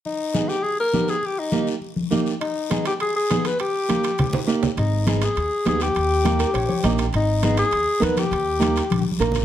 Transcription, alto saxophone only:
\new Staff \with { instrumentName = "Alto saxophone" } { \time 4/4 \key gis \minor \tempo 4 = 203 dis'4. g'8 gis'8 ais'4 gis'8 | g'8 dis'4 r2 r8 | dis'4. g'8 gis'8 gis'4 b'8 | g'2. r4 |
dis'4 dis'8 gis'4. gis'8 g'8~ | g'2.~ g'8 r8 | dis'4 dis'8 gis'4. b'8 g'8~ | g'2~ g'8 r4. | }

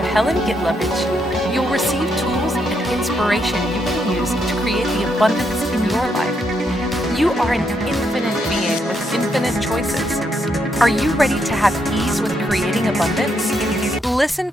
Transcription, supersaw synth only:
\new Staff \with { instrumentName = "Supersaw synth" } { \time 4/4 \key cis \phrygian \tempo 4 = 137 <fis' a' cis'' fis''>16 fis'16 fis'16 <fis' a' cis'' fis''>16 fis'16 fis'16 r16 fis'16 <b' fis'' gis'' b''>16 fis'16 fis'16 fis'16 <cis'' gis'' a'' cis'''>16 fis'16 fis'16 fis'16 | <d' fis' b' d''>16 fis'16 fis'16 <d' fis' b' d''>16 fis'16 fis'16 r16 fis'16 <d' fis' b' d''>16 fis'16 fis'16 fis'16 <b d' fis' b'>16 fis'16 fis'16 fis'16 | <fis' b' d'' fis''>16 b'16 b'16 <fis' b' d'' fis''>16 b'16 b'16 r16 b'16 <fis' b' d'' fis''>16 b'16 b'16 b'16 <d' fis' b' d''>16 b'16 b'16 b'16 | <d' fis' b' d''>16 fis'16 fis'16 <d' fis' b' d''>16 fis'16 fis'16 r16 fis'16 <d' fis' b' d''>16 fis'16 fis'16 fis'16 <b d' fis' b'>16 fis'16 fis'16 fis'16 |
<b e' gis' b'>16 e'16 e'16 <b e' gis' b'>16 e'16 e'16 r16 e'16 <cis' e' gis' cis''>16 e'16 e'16 e'16 <d' gis' b' d''>16 e'16 e'16 e'16 | <e' gis' cis'' e''>16 gis'16 gis'16 <e' gis' cis'' e''>16 gis'16 gis'16 r16 gis'16 <e' gis' cis'' e''>16 gis'16 gis'16 gis'16 <cis' e' gis' cis''>16 gis'16 gis'16 gis'16 | <cis' e' gis' cis''>16 cis'16 cis'16 <cis' e' gis' cis''>16 cis'16 cis'16 r16 cis'16 <cis' e' gis' cis''>16 cis'16 cis'16 cis'16 <gis cis' e' gis'>16 cis'16 cis'16 cis'16 | <cis' gis' a' cis''>16 fis'16 fis'16 <cis' gis' a' cis''>16 fis'16 fis'16 r16 fis'16 <cis' gis' a' cis''>16 fis'16 fis'16 fis'16 <a cis' fis' a'>16 fis'16 fis'16 fis'16 | }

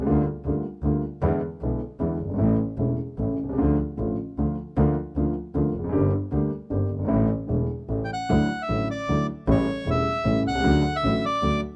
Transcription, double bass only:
\new Staff \with { instrumentName = "Double bass" } { \clef bass \time 3/4 \key a \phrygian \tempo 4 = 154 d,8 r8 d,8 r8 d,8 r8 | e,8 r8 b,,8 r8 e,8 g,,8 | a,,8 r8 e,,8 r8 a,,8 c,8 | d,8 r8 a,,8 r8 d,8 r8 |
d,8 r8 d,8 r8 d,8 f,,8 | g,,8 r8 d,8 r8 g,,8 g,,8 | a,,8 r8 e,,8 r8 a,,8 r8 | \key d \major d,8 r8 a,,8 r8 d,8 r8 |
a,,8 r8 e,,8 r8 a,,8 c,8 | d,8 r8 a,,8 r8 d,8 r8 | }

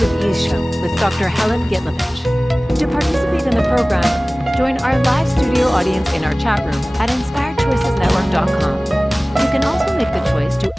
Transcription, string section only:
\new Staff \with { instrumentName = "String section" } { \time 6/8 \key cis \dorian \tempo 4. = 45 << { ais''2. | gis'2.~ | gis'2.~ | gis'2. | } \\ { <e gis b>2. | <eis cis'>2.~ | <eis cis'>2. | <ais, fis cis'>2. | } >> }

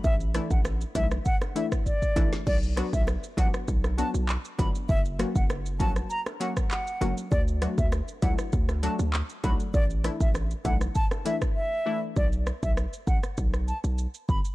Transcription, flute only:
\new Staff \with { instrumentName = "Flute" } { \time 4/4 \key a \mixolydian \tempo 4 = 99 e''16 r8 fis''16 r8 e''16 r16 fis''16 r16 e''16 r16 d''8. r16 | d''16 r8 e''16 r8 fis''16 r8. a''16 r8. b''16 r16 | e''16 r8 fis''16 r8 a''16 r16 ais''16 r16 fis''16 r16 fis''8. r16 | d''16 r8 e''16 r8 fis''16 r8. a''16 r8. b''16 r16 |
d''16 r8 e''16 r8 fis''16 r16 a''16 r16 e''16 r16 e''8. r16 | d''16 r8 e''16 r8 fis''16 r8. a''16 r8. b''16 r16 | }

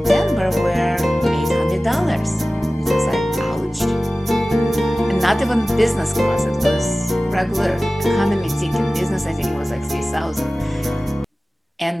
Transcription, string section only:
\new Staff \with { instrumentName = "String section" } { \time 4/4 \key g \minor \tempo 4 = 128 << { c'''1~ | c'''1 | d'''1~ | d'''2 c'''2 |
d'''1 | c'''2 cis'''2 | } \\ { <bes' f'' aes''>1 | <a' ees'' g''>2 <bes' d'' fis''>2 | <f'' g'' a''>1~ | <f'' g'' a''>2 <ais' d'' fis''>2 |
<f'' g'' a''>1 | <aes' d''>2 <b' dis''>2 | } >> }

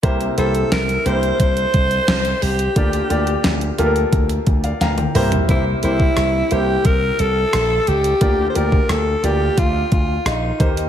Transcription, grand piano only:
<<
  \new Staff \with { instrumentName = "Grand piano" } { \time 4/4 \key c \dorian \tempo 4 = 88 <bes e' g' c''>8 <bes e' g' c''>8 r8 <bes d' e' g' c''>4 r4. | <bes f' g' d''>8 <bes f' g' d''>8 r8 <bes f' g' a' bes'>4 r16 <d'' f''>16 <f'' g'' bes''>16 g''16 <bes e' g' c'' bes''>8 | <bes e' g' c''>8 <bes e' g' c''>8 r8 <bes e' g' c''>4 r4. | <bes f' g' d''>8 <bes f' g' d''>8 r8 <bes f' g' d''>4 r4 <bes ees' g' c''>8 | }
  \new Staff \with { instrumentName = "Grand piano" } { \clef bass \time 4/4 \key c \dorian c4. r2 r8 | d4. r2 r8 | c4. r2 r8 | d4. r2 ees8 | }
>>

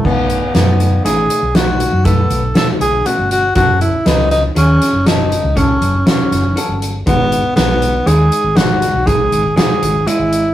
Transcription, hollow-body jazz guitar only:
\new Staff \with { instrumentName = "Hollow-body jazz guitar" } { \time 7/4 \key b \mixolydian \tempo 4 = 120 <b, a dis'>8. r16 <b, a dis'>8. r16 <b, a dis'>8. r16 <b, a dis'>8. r16 <b, a b>8. r16 <b, a dis'>8. r16 <b, a cis'>8. r16 | <fis cis' a'>8. r16 <fis cis' b'>8. r16 <fis cis' gis'>8. r16 <fis cis' a'>8. r16 <fis cis' a'>8. r16 <fis cis' fis'>8. r16 <fis cis' a'>8. r16 | <gis dis' fis'>8. r16 <gis dis' fis'>8. r16 <gis dis' gis'>8. r16 <gis dis' fis'>8. r16 <gis dis' gis'>8. r16 <gis dis' fis'>8. r16 <gis gis' dis''>8. r16 | }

